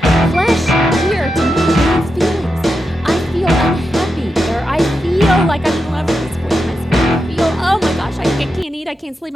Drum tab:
CC |x---x---x-------|x---x---x---x---|x---x---x---x---|x---x---x---x---|
SD |o---o---o---o-oo|o---o---o---o---|o---o---o---o---|o---o---o---o---|
BD |o---------------|o---------------|o---------------|o---------------|

CC |x---x---x---x---|
SD |o---o---o---o---|
BD |o---------------|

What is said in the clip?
Flesh here to me means feelings. I feel unhappy, or I feel like I'm in love with this boy in high school. I feel, oh my gosh, I, can't eat, I can't sleep.